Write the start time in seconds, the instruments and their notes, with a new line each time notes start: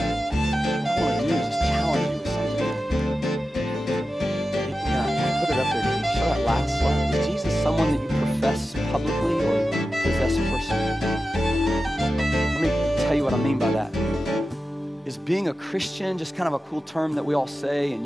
Already playing: upright bass A1, violin F5
0.00 steel-string acoustic guitar C4 D4 A4
0.32 upright bass D2, steel-string acoustic guitar D3 F3 C4 D4 A4, violin A5
0.53 violin G5
0.63 steel-string acoustic guitar D3 F3 C4 D4 A4
0.85 violin F5
0.97 upright bass A1, steel-string acoustic guitar D3 F3 C4 D4 A4
1.15 steel-string acoustic guitar C4 D4 A4, violin D5
1.28 steel-string acoustic guitar D3 F3 C4 D4 A4, violin F5
1.50 violin F5
1.60 upright bass D2, steel-string acoustic guitar D3 F3 C4 D4 A4
1.93 steel-string acoustic guitar D3 F3 C4 D4 A4, violin D5
2.25 upright bass A1, steel-string acoustic guitar D3 F3 C4 D4 A4, violin D5
2.45 steel-string acoustic guitar C4 D4 A4
2.58 steel-string acoustic guitar D3 F3 C4 D4 A4, violin C5
2.90 upright bass D2, steel-string acoustic guitar D3 F3 C4 D4 A4
3.22 steel-string acoustic guitar D3 F3 C4 D4 A4
3.54 upright bass A1, steel-string acoustic guitar D3 F3 C4 D4 A4
3.74 steel-string acoustic guitar C4 D4 A4
3.87 steel-string acoustic guitar D3 F3 C4 D4 A4
4.10 violin D5
4.20 upright bass G1, steel-string acoustic guitar D3 F3 A#3 D4 G4
4.52 steel-string acoustic guitar D3 F3 A#3 D4 G4
4.74 violin G5
4.85 upright bass D2, steel-string acoustic guitar D3 F3 A#3 D4 G4
5.04 steel-string acoustic guitar A#3 D4 G4, violin F5
5.17 steel-string acoustic guitar D3 F3 A#3 D4 G4
5.50 upright bass G1, steel-string acoustic guitar D3 F3 A#3 D4 G4, violin A5
5.71 violin G5
5.82 upright bass A1, steel-string acoustic guitar D3 F3 A#3 D4 G4
6.03 violin F5
6.14 upright bass A#1, steel-string acoustic guitar D3 F3 A#3 D4 G4
6.35 steel-string acoustic guitar A#3 D4 G4, violin D5
6.46 upright bass C2, steel-string acoustic guitar D3 F3 A#3 D4 G4, violin F5
6.68 violin F5
6.79 upright bass D2, steel-string acoustic guitar D3 F3 C4 D4 A4
7.12 steel-string acoustic guitar D3 F3 C4 D4 A4, violin D5
7.44 upright bass A1, steel-string acoustic guitar D3 F3 C4 D4 A4, violin D5
7.64 steel-string acoustic guitar C4 D4 A4
7.78 steel-string acoustic guitar D3 F3 C4 D4 A4, violin C5
8.09 upright bass D2, steel-string acoustic guitar D3 F3 C4 D4 A4
8.42 steel-string acoustic guitar D3 F3 C4 D4 A4
8.74 upright bass A1, steel-string acoustic guitar D3 F3 C4 D4 A4
8.94 steel-string acoustic guitar C4 D4 A4
9.07 steel-string acoustic guitar D3 F3 C4 D4 A4, violin C5
9.39 upright bass A1, steel-string acoustic guitar E3 G3 C#4 E4 A4, violin C#5
9.72 steel-string acoustic guitar E3 G3 C#4 E4 A4, violin E5
9.92 violin E5
10.04 upright bass E1, steel-string acoustic guitar E3 G3 C#4 E4 A4
10.24 steel-string acoustic guitar C#4 E4 A4
10.37 steel-string acoustic guitar E3 G3 C#4 E4 A4, violin A5
10.69 upright bass A1, steel-string acoustic guitar E3 G3 C#4 E4 A4, violin G5
11.01 steel-string acoustic guitar E3 G3 C#4 E4 A4, violin G5
11.33 upright bass E1, steel-string acoustic guitar E3 G3 C#4 E4 A4, violin A5
11.53 steel-string acoustic guitar C#4 E4 A4
11.66 steel-string acoustic guitar E3 G3 C#4 E4 A4, violin A#5
11.85 violin G5
11.98 upright bass D2, steel-string acoustic guitar D3 F3 C4 D4 A4, violin F5
12.18 violin E5
12.32 steel-string acoustic guitar D3 F3 C4 D4 A4
12.63 upright bass A1, steel-string acoustic guitar D3 F3 C4 D4 A4, violin D5
12.83 steel-string acoustic guitar C4 D4 A4
12.97 steel-string acoustic guitar D3 F3 C4 D4 A4
13.28 upright bass A1, steel-string acoustic guitar E3 G3 C#4 E4 A4
13.61 steel-string acoustic guitar E3 G3 C#4 E4 A4
13.93 upright bass E1, steel-string acoustic guitar E3 G3 C#4 E4 A4
14.13 steel-string acoustic guitar C#4 E4 A4
14.25 steel-string acoustic guitar E3 G3 C#4 E4 A4